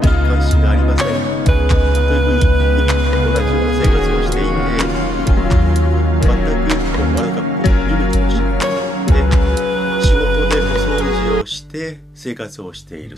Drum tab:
HH |x-x-x-x-x-x-x-x-|x-x-x-x-x-x-x-x-|x-x-x-x-x-x-x-x-|
CP |----x--x----x---|----x--x----x---|----x--x----x---|
SD |-------------r--|-------------r--|-------------r--|
BD |o-----oo--o-----|o-----oo--o-----|o-----oo--o-----|